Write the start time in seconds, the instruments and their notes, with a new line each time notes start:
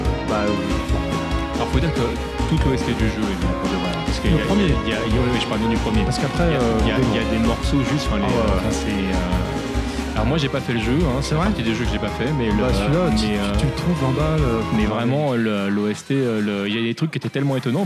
0.03 fingered electric bass C#2, grand piano C#3 C#4 D#4 G#4 D#5, tonewheel organ E3 C#4 G#4 D#5, string section D#4 E4 A#4, kick, ride bell
0.10 grand piano E4
0.27 fingered electric bass D#2, string section D#4 E4 C5, snare, clap, ride bell
0.46 fingered electric bass E2, grand piano C#4 D#4 G#4 D#5, ride bell
0.52 grand piano E4
0.70 fingered electric bass D#2, string section C#5, kick, snare, clap, ride bell
0.88 fingered electric bass E2, grand piano C#4 E4 G#4 D#5, string section E4 G#4 C#5, kick, ride bell
1.11 grand piano C#4 E4 G#4 D#5, snare, clap, ride bell
1.30 fingered electric bass C#2, grand piano C#4 E4 G#4 E5, kick, ride bell
1.54 fingered electric bass D2, string section A#4, snare, clap, ride bell
1.72 fingered electric bass D#2, tonewheel organ D#3 A#3 C#4 G4, grand piano D#3 A#3 D#4 G#4 C#5, string section C#4 G#4, kick, ride bell
1.78 tonewheel organ G#4
1.96 fingered electric bass C#2, string section A#4, snare, clap, ride bell
2.15 fingered electric bass C2, grand piano A#3 D#4 G#4 C5, string section G#4, ride bell
2.39 fingered electric bass A#1, string section A#4, kick, snare, clap, ride bell
2.57 fingered electric bass D#2, tonewheel organ D#3 G3 C#4 F4, grand piano D#3 G3 D#4 F4 C#5, string section C#4 G4 A#4, kick, ride bell
2.80 grand piano G3 D#4 F4 G4, snare, clap, ride bell
2.99 fingered electric bass A#1, grand piano G3 D#4 F4 C#5, kick, ride bell
3.22 fingered electric bass C2, snare, clap, ride bell
3.41 fingered electric bass C#2, tonewheel organ C#3 D#3 C4 F4, grand piano C#3 C4 D#4 F4 C5, kick, ride bell
3.48 grand piano C#5
3.65 fingered electric bass C2, string section C4 F4 G#4, snare, clap, ride bell
3.83 fingered electric bass A#1, grand piano C4 D#4 F4 C#5, ride bell
4.07 fingered electric bass C2, string section C5, kick, snare, clap, ride bell
4.26 fingered electric bass C#2, grand piano C#3 A#3 E4 G#4 C#5, tonewheel organ E3 A#3 C#4 G#4, string section E4 A#4 C#5, kick, ride bell
4.49 grand piano A#3 E4 G#4 A#4, snare, clap, ride bell
4.68 fingered electric bass D#2, grand piano A#3 E4 G#4 D#5, string section E4 A#4 C#5, kick, ride bell
4.75 grand piano E5
4.92 fingered electric bass G1, snare, clap, ride bell
5.10 fingered electric bass G#1, grand piano G#2 A#3 F4 F#4 A#4, tonewheel organ F#3 A#3 C4 F#4, string section C4 D#4 G#4, kick, ride bell
5.17 grand piano C5
5.34 fingered electric bass A#1, snare, clap, ride bell
5.52 fingered electric bass C2, grand piano A#3 F4 F#4 A4, string section A#4, ride bell
5.59 grand piano A#4
5.76 fingered electric bass A#1, string section G#4, kick, snare, clap, ride bell
5.94 fingered electric bass G#1, grand piano A#3 F4 F#4 G#4, string section A#3 C4 F#4, kick, ride bell
6.18 fingered electric bass A#1, grand piano A#3 F4 F#4 C5, snare, clap, ride bell
6.37 fingered electric bass C2, grand piano A#3 F4 F#4 D#5, kick, ride bell
6.60 fingered electric bass C2, snare, clap, ride bell
6.79 fingered electric bass C#2, grand piano C#3 G#3 C#4 F4 C5, tonewheel organ F3 G#3 C#4 G#4, string section F4 A#4, kick, ride bell
7.02 fingered electric bass C2, string section F4 G#4 C5, snare, clap, ride bell
7.21 fingered electric bass C#2, grand piano G#3 C#4 F4 C#5, ride bell
7.44 fingered electric bass D#2, string section C#5, kick, snare, clap, ride bell
7.63 fingered electric bass F2, grand piano G#3 C#4 F4 C#5, string section F4 G#4 C#5, kick, ride bell
7.87 grand piano G#3 C#4 F4 C5, snare, clap, ride bell
8.06 fingered electric bass C#2, grand piano G#3 C#4 F4 D#5, kick, ride bell
8.28 fingered electric bass D2, string section A#4, snare, clap, ride bell
8.47 fingered electric bass D#2, grand piano D#3 G3 C#4 D#4 A#4, tonewheel organ D#3 A#3 C#4 G#4, string section C#4 G#4, kick, ride bell
8.52 grand piano G#3
8.71 fingered electric bass C#2, string section G#4, snare, clap, ride bell
8.89 fingered electric bass C#2, grand piano G#3 C#4 D#4 A#4, string section G#4, ride bell
9.13 fingered electric bass G#1, string section A#4, kick, snare, clap, ride bell
9.32 fingered electric bass A#1, grand piano G#3 C#4 D#4 A#4, string section C#4 G#4, kick, snare
9.44 snare
9.56 grand piano G#3 C#4 D#4 C5, snare, clap
9.65 snare
9.74 fingered electric bass C#2, grand piano G#3 C#4 D#4 G4, kick, snare
9.86 snare
9.98 snare, clap
10.08 snare
10.16 fingered electric bass C2, grand piano C3 G3 C4 D#4 A#4, tonewheel organ D#3 A#3 C4 G4, french horn section D#3 A#3 C4, kick, closed hi-hat
10.39 fingered electric bass A#1, string section A#3 D#4 G4, cross-stick, closed hi-hat
10.58 fingered electric bass F2, grand piano G3 C4 D#4 A#4, closed hi-hat
10.82 fingered electric bass G2, string section A#4, kick, cross-stick, closed hi-hat
11.00 fingered electric bass C2, grand piano C3 G3 C4 D#4 A#4, french horn section E3 A#3, tonewheel organ E3 A#3 C4 G4, string section E4 G4 C5, kick, closed hi-hat
11.07 grand piano E4
11.24 cross-stick, closed hi-hat
11.43 fingered electric bass E2, grand piano G3 C4 E4 G4, string section C5, kick, closed hi-hat
11.66 fingered electric bass E1, string section A#4, cross-stick, closed hi-hat
11.84 fingered electric bass F2, french horn section F3 G#3 D#4, tonewheel organ F3 G#3 D#4 G5, grand piano G#3 F4 G4 C#5, string section C4 D#4 G#4, kick, closed hi-hat
11.91 grand piano D#5
12.08 fingered electric bass D#2, cross-stick, closed hi-hat
12.27 fingered electric bass C#2, grand piano G#3 F4 G4 D#5, string section A#4, closed hi-hat
12.51 fingered electric bass C2, string section G#4, kick, cross-stick, closed hi-hat
12.69 fingered electric bass G#1, grand piano G#2 B3 F#4 G#4 D#5, french horn section F#3 C4, tonewheel organ F#3 C4 D#4 G#4, string section C4 D#4 F#4, kick, closed hi-hat
12.74 grand piano C4
12.93 cross-stick, closed hi-hat
13.11 fingered electric bass F1, grand piano C4 F#4 G#4 D#5, kick, closed hi-hat
13.35 fingered electric bass C2, cross-stick, closed hi-hat
13.54 fingered electric bass C#2, grand piano C#3 C#4 E4 G#4 D#5, tonewheel organ D#3 C#4 G#4 D#5, french horn section E3 C#4 D#5, string section D#4 E4 A#4, kick, closed hi-hat
13.59 tonewheel organ E3
13.77 fingered electric bass D#2, string section D#4 E4 C5, cross-stick, closed hi-hat
13.96 fingered electric bass E2, grand piano C#4 E4 G#4 A#4, closed hi-hat
14.20 fingered electric bass D#2, string section C#5, kick, cross-stick, closed hi-hat
14.38 fingered electric bass E2, grand piano C#4 E4 G#4 D#5, string section E4 G#4 C#5, kick, closed hi-hat
14.62 cross-stick, closed hi-hat
14.80 fingered electric bass C#2, grand piano C#4 E4 G#4 D#5, kick, closed hi-hat